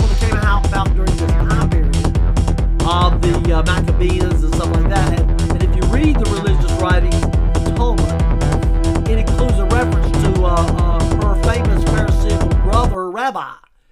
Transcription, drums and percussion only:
0.21 open hi-hat loud
0.32 closed hi-hat medium
0.42 kick loud
0.42 closed hi-hat medium
0.64 open hi-hat medium
0.75 closed hi-hat medium
0.86 kick loud
0.86 closed hi-hat medium
1.07 open hi-hat loud
1.18 closed hi-hat medium
1.29 kick loud
1.29 closed hi-hat medium
1.50 open hi-hat medium
1.61 closed hi-hat medium
1.72 kick loud
1.72 closed hi-hat medium
1.93 open hi-hat loud
2.04 closed hi-hat medium
2.15 kick loud
2.15 closed hi-hat medium
2.37 kick medium
2.37 open hi-hat medium
2.48 closed hi-hat medium
2.58 kick loud
2.58 closed hi-hat medium
2.80 open hi-hat loud
2.91 closed hi-hat medium
3.01 kick loud
3.01 closed hi-hat medium
3.23 open hi-hat medium
3.34 closed hi-hat medium
3.45 kick loud
3.45 closed hi-hat medium
3.66 open hi-hat loud
3.77 closed hi-hat medium
3.88 kick loud
3.88 closed hi-hat medium
4.09 open hi-hat medium
4.20 closed hi-hat medium
4.31 kick loud
4.31 closed hi-hat medium
4.53 open hi-hat loud
4.64 closed hi-hat medium
4.74 kick loud
4.74 closed hi-hat medium
4.96 open hi-hat loud
5.07 closed hi-hat medium
5.17 kick loud
5.17 closed hi-hat medium
5.39 open hi-hat loud
5.50 closed hi-hat medium
5.60 kick loud
5.60 closed hi-hat medium
5.82 kick medium
5.82 open hi-hat medium
5.93 closed hi-hat medium
6.04 kick loud
6.04 closed hi-hat medium
6.25 open hi-hat loud
6.36 closed hi-hat medium
6.47 kick loud
6.47 closed hi-hat medium
6.68 open hi-hat loud
6.79 closed hi-hat medium
6.90 kick loud
6.90 closed hi-hat medium
7.12 open hi-hat loud
7.23 closed hi-hat medium
7.33 kick loud
7.33 closed hi-hat medium
7.55 open hi-hat medium
7.66 closed hi-hat medium
7.76 kick loud
7.76 closed hi-hat medium
7.98 open hi-hat loud
8.09 closed hi-hat medium
8.20 kick loud
8.20 closed hi-hat medium
8.41 open hi-hat medium
8.52 closed hi-hat medium
8.63 kick loud
8.63 closed hi-hat medium
8.84 open hi-hat loud
8.95 closed hi-hat medium
9.06 kick loud
9.06 closed hi-hat medium
9.27 kick medium
9.27 open hi-hat medium
9.38 closed hi-hat medium
9.49 kick loud
9.49 closed hi-hat medium
9.70 open hi-hat loud
9.81 closed hi-hat medium
9.92 kick loud
9.92 closed hi-hat medium
10.14 open hi-hat medium
10.25 closed hi-hat medium
10.35 kick loud
10.35 closed hi-hat medium
10.57 open hi-hat loud
10.68 closed hi-hat medium
10.79 kick loud
10.79 closed hi-hat medium
11.00 open hi-hat medium
11.11 closed hi-hat medium
11.22 kick loud
11.22 closed hi-hat medium
11.43 open hi-hat loud
11.54 closed hi-hat medium
11.65 kick loud
11.65 closed hi-hat medium
11.86 open hi-hat medium
11.97 closed hi-hat medium
12.08 kick loud
12.08 closed hi-hat medium
12.30 open hi-hat loud
12.41 closed hi-hat medium
12.51 kick loud
12.51 closed hi-hat medium
12.73 kick medium
12.73 open hi-hat medium
12.84 closed hi-hat medium

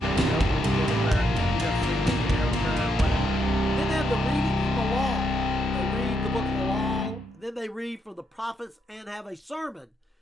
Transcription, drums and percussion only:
0.17 snare loud
0.17 ride medium
0.41 kick medium
0.41 ride medium
0.64 ride medium
0.88 ride medium
1.12 kick medium
1.12 ride medium
1.36 ride medium
1.60 ride medium
1.83 ride medium
2.07 snare loud
2.07 ride medium
2.30 kick medium
2.30 ride medium
2.53 ride medium
2.77 ride soft
2.99 kick medium
2.99 floor tom medium
2.99 crash medium

